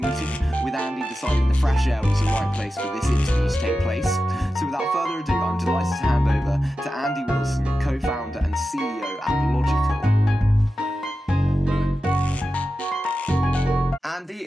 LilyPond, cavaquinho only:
\new Staff \with { instrumentName = "Cavaquinho" } { \time 4/4 \key d \dorian \tempo 4 = 120 <f' a' d''>4 r8 <f' a' d''>8 r8 <f' a' d''>8 r16 <f' a' f''>8 r16 | <g' b' d''>4 r8 <g' b' d''>8 <f' aes' des''>8 <f' aes' des''>8 r16 <f' aes' bes'>8 r16 | \key ges \lydian <ges' bes' des''>4 r8 <ges' bes' des''>8 r8 <ges' bes' des''>8 r16 <ges' bes' c''>8 r16 | <f' aes' des''>4 r8 <f' aes' des''>8 r8 <f' aes' des''>8 r16 <f' aes' des''>8 r16 |
<ees' ges' bes'>4 r8 <ees' ges' bes'>8 r8 <ees' ges' bes'>8 r16 <ees' ges' des''>8 r16 | <ees' aes' c''>4 r8 <ees' aes' c''>8 r8 <ees' aes' c''>8 r16 <ees' aes' c''>8 r16 | <ges' bes' des''>4 r8 <ges' bes' des''>8 r8 <ges' bes' des''>8 r16 <ges' bes' des''>8 r16 | }